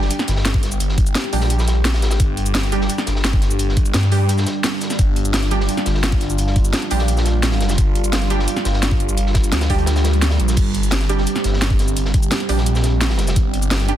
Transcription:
Already playing: G3 D4 G4
0.02 snare
0.11 closed hi-hat, shaker
0.19 snare, shaker
0.28 G1, snare, closed hi-hat, shaker
0.36 snare
0.45 snare, closed hi-hat, shaker
0.54 kick
0.63 snare, closed hi-hat
0.72 shaker
0.80 G1, closed hi-hat, shaker
0.89 snare
0.98 kick, closed hi-hat
1.06 closed hi-hat, shaker
1.15 snare, closed hi-hat, shaker
1.24 snare, closed hi-hat
1.33 A#1 G3 D4 G4, closed hi-hat, open hi-hat
1.41 snare
1.50 closed hi-hat, shaker
1.59 snare, shaker
1.68 snare, closed hi-hat, shaker
1.85 snare, closed hi-hat, shaker
1.93 A1, snare, closed hi-hat
2.02 snare, closed hi-hat
2.11 snare, closed hi-hat, shaker
2.20 G1, kick, closed hi-hat, shaker
2.37 closed hi-hat
2.46 closed hi-hat, shaker
2.55 G1, snare, closed hi-hat, shaker
2.63 snare, closed hi-hat
2.72 G3 D4 G4, closed hi-hat
2.81 snare
2.90 closed hi-hat, shaker
2.98 snare, shaker
3.06 G1, snare, closed hi-hat, shaker
3.16 snare
3.24 snare, closed hi-hat, shaker
3.33 kick
3.42 snare, closed hi-hat
3.51 shaker
3.59 G1, closed hi-hat, shaker
3.69 snare
3.77 kick, closed hi-hat
3.85 closed hi-hat, shaker
3.94 G2, snare, closed hi-hat, shaker
4.03 snare, closed hi-hat
4.12 G3 D4 G4, closed hi-hat, open hi-hat
4.29 closed hi-hat, shaker
4.38 snare, shaker
4.46 snare, closed hi-hat, shaker
4.64 snare, closed hi-hat, shaker
4.81 snare, closed hi-hat, shaker
4.90 snare, shaker
4.99 G1 F4, kick, closed hi-hat, shaker
5.16 closed hi-hat
5.25 closed hi-hat, shaker
5.34 G1, snare, closed hi-hat, shaker
5.43 snare, closed hi-hat
5.51 G3 D4 G4, closed hi-hat
5.60 snare
5.69 closed hi-hat, shaker
5.77 snare, shaker
5.86 G1, snare, closed hi-hat, shaker
5.94 snare
6.03 snare, closed hi-hat, shaker
6.12 kick
6.20 snare, closed hi-hat
6.30 shaker
6.38 G1, closed hi-hat, shaker
6.47 snare
6.56 kick, closed hi-hat
6.65 closed hi-hat, shaker
6.73 snare, closed hi-hat, shaker
6.82 snare, closed hi-hat
6.90 A#1 G3 D4 G4, closed hi-hat, open hi-hat
6.99 snare
7.08 closed hi-hat, shaker
7.17 snare, shaker
7.25 snare, closed hi-hat, shaker
7.43 snare, closed hi-hat, shaker
7.52 snare, closed hi-hat
7.61 snare, closed hi-hat
7.69 snare, closed hi-hat, shaker
7.78 G1, kick, closed hi-hat, shaker
7.95 closed hi-hat
8.04 closed hi-hat, shaker
8.13 G1, snare, closed hi-hat, shaker
8.22 snare, closed hi-hat
8.30 G3 D4 G4, closed hi-hat
8.39 snare
8.48 closed hi-hat, shaker
8.57 snare, shaker
8.65 G1, snare, closed hi-hat, shaker
8.74 snare
8.83 snare, closed hi-hat, shaker
8.91 kick
9.00 closed hi-hat
9.09 shaker
9.17 G1, closed hi-hat, shaker
9.26 snare
9.34 kick, snare, closed hi-hat
9.44 closed hi-hat, shaker
9.52 D2, snare, closed hi-hat, shaker
9.61 snare, closed hi-hat, shaker
9.70 G3 D4 G4, kick, open hi-hat
9.78 closed hi-hat
9.86 snare, closed hi-hat, swell, shaker
9.96 snare, closed hi-hat, shaker
10.04 snare, closed hi-hat, shaker
10.13 closed hi-hat
10.22 snare, closed hi-hat, shaker
10.30 snare, closed hi-hat
10.40 A#1, closed hi-hat
10.48 snare, closed hi-hat, shaker
10.57 G1 C4 G4, kick, closed hi-hat, crash, shaker
10.74 closed hi-hat
10.83 closed hi-hat, shaker
10.91 G1, snare, closed hi-hat, shaker
11.01 snare, closed hi-hat
11.09 G3 D4 G4, closed hi-hat
11.18 snare
11.27 closed hi-hat, shaker
11.36 snare, shaker
11.44 G1, snare, closed hi-hat, shaker
11.53 snare
11.61 snare, closed hi-hat, shaker
11.70 kick
11.79 snare, closed hi-hat
11.88 shaker
11.97 G1, closed hi-hat, shaker
12.05 snare
12.14 kick, closed hi-hat
12.23 closed hi-hat, shaker
12.31 snare, closed hi-hat, shaker
12.40 snare, closed hi-hat
12.49 A#1 G3 D4 G4, closed hi-hat, open hi-hat
12.58 snare
12.66 closed hi-hat, shaker
12.75 snare, shaker
12.83 snare, closed hi-hat, shaker
13.01 snare, closed hi-hat, shaker
13.10 snare, closed hi-hat
13.18 snare, closed hi-hat
13.27 snare, closed hi-hat, shaker
13.36 G1, kick, closed hi-hat, shaker
13.54 closed hi-hat
13.62 closed hi-hat, shaker
13.71 G1, snare, closed hi-hat, shaker
13.80 snare, closed hi-hat
13.88 G3 D4 G4, closed hi-hat

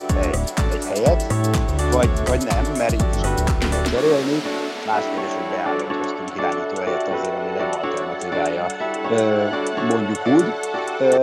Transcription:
0.09 D2 D4 F#4 A4 C#5, kick, closed hi-hat, shaker
0.22 E5, closed hi-hat, shaker
0.28 A4
0.34 D1, cross-stick, open hi-hat
0.47 closed hi-hat, shaker
0.58 A1 D4 F#4 A4 D5, kick, clap, closed hi-hat, shaker
0.72 shaker
0.82 open hi-hat
0.96 closed hi-hat, shaker
1.06 E4 G4 A4 E5, kick, closed hi-hat, shaker
1.20 closed hi-hat, shaker
1.30 A2 E4 G4 A4 C#5, cross-stick, open hi-hat
1.44 closed hi-hat, shaker
1.54 kick, clap, closed hi-hat, shaker
1.68 D2, shaker
1.79 D4 F#4 A4 D5, open hi-hat
1.92 closed hi-hat, shaker
2.03 D2 D4 F#4 A4 C#5, kick, closed hi-hat, shaker
2.17 closed hi-hat, shaker
2.27 D1, cross-stick, clap, open hi-hat
2.41 closed hi-hat, shaker
2.51 A1 D4 F#4 A4 D5, kick, clap, closed hi-hat, shaker
2.65 closed hi-hat, shaker
2.75 open hi-hat
2.89 kick, closed hi-hat, shaker
3.00 F#4 G4 A4 D5, kick, closed hi-hat, shaker
3.13 G1, closed hi-hat, shaker
3.24 G1 F#4 G4 A4 B4, cross-stick, open hi-hat
3.37 D1, closed hi-hat, shaker
3.48 kick, clap, closed hi-hat, shaker
3.62 snare, closed hi-hat, shaker
3.72 F#4 G4 A4 D5, open hi-hat
3.86 snare, closed hi-hat, shaker
3.96 D4 F#4 A4 C#5 F#5, downlifter
4.07 A4, closed hi-hat
4.17 E5
4.34 closed hi-hat
4.45 D4 F#4 A4 D5
4.59 closed hi-hat
4.83 closed hi-hat
4.93 E4 G4 A4 E5
5.07 closed hi-hat
5.17 E4 G4 A4 C#5
5.31 closed hi-hat
5.66 D4 F#4 A4 D5
5.79 closed hi-hat
5.89 D4 F#4 A4 C#5 F#5
6.04 closed hi-hat
6.28 closed hi-hat
6.38 D4 F#4 A4 D5
6.52 closed hi-hat
6.76 closed hi-hat
6.87 F#4 G4 A4 D5
7.00 closed hi-hat
7.11 F#4 G4 A4 B4
7.25 closed hi-hat
7.59 F#4 G4 A4 D5
7.73 closed hi-hat
7.83 D4 F#4 A4 C#5
7.97 closed hi-hat
8.02 A4
8.12 E5
8.21 closed hi-hat
8.32 D4 F#4 A4 D5
8.46 closed hi-hat
8.70 closed hi-hat
8.80 E4 G4 A4 E5
8.94 closed hi-hat
9.04 E4 G4 A4 C#5
9.18 closed hi-hat
9.53 D4 F#4 A4 D5
9.67 closed hi-hat
9.77 D4 F#4 A4 C#5
9.91 closed hi-hat
10.15 closed hi-hat
10.25 D4 F#4 A4 D5
10.39 closed hi-hat
10.63 closed hi-hat
10.74 F#4 G4 A4 D5
10.88 closed hi-hat
11.12 F#4 G4 A4 D5, closed hi-hat

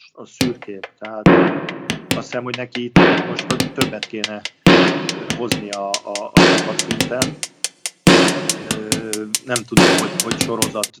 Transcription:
0.41 kick, closed hi-hat
0.62 closed hi-hat
0.83 closed hi-hat
1.05 closed hi-hat
1.26 snare, closed hi-hat
1.47 closed hi-hat
1.69 closed hi-hat
1.90 kick, closed hi-hat
2.11 kick, closed hi-hat
2.32 closed hi-hat
2.54 closed hi-hat
2.75 closed hi-hat
2.96 snare, closed hi-hat
3.18 closed hi-hat
3.39 closed hi-hat
3.51 kick
3.60 kick, closed hi-hat
3.81 kick, closed hi-hat
4.03 closed hi-hat
4.24 closed hi-hat
4.45 closed hi-hat
4.67 snare, closed hi-hat
4.88 closed hi-hat
5.09 closed hi-hat
5.30 kick, closed hi-hat
5.52 kick, closed hi-hat
5.73 closed hi-hat
5.94 closed hi-hat
6.15 closed hi-hat
6.37 snare, closed hi-hat
6.58 closed hi-hat
6.79 closed hi-hat
6.91 kick
7.01 kick, closed hi-hat
7.22 kick, closed hi-hat
7.43 closed hi-hat
7.64 closed hi-hat
7.86 closed hi-hat
8.07 snare, closed hi-hat
8.28 closed hi-hat
8.50 closed hi-hat
8.71 kick, closed hi-hat
8.92 kick, closed hi-hat
9.13 closed hi-hat
9.35 closed hi-hat
9.56 closed hi-hat
9.77 snare, closed hi-hat
9.98 closed hi-hat
10.20 closed hi-hat
10.31 kick
10.41 kick, closed hi-hat
10.62 kick, closed hi-hat
10.84 closed hi-hat

